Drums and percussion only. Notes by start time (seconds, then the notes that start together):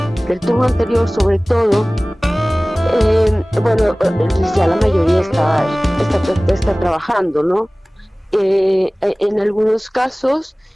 0.17 kick, snare, closed hi-hat
0.42 closed hi-hat
0.68 kick, closed hi-hat
0.95 snare, closed hi-hat
1.20 kick, closed hi-hat
1.46 closed hi-hat
1.72 snare, closed hi-hat
1.98 kick, closed hi-hat
2.24 kick, closed hi-hat
2.50 closed hi-hat
2.76 closed hi-hat
3.01 kick, closed hi-hat
3.27 kick, closed hi-hat
3.53 closed hi-hat
3.78 kick, closed hi-hat
4.04 closed hi-hat
4.30 kick, closed hi-hat
4.56 closed hi-hat
4.81 kick, closed hi-hat
5.07 snare
5.33 snare
5.58 mid tom
5.84 kick, snare
5.97 snare
6.10 snare
6.23 snare
6.36 floor tom
6.49 kick
6.62 kick, ride bell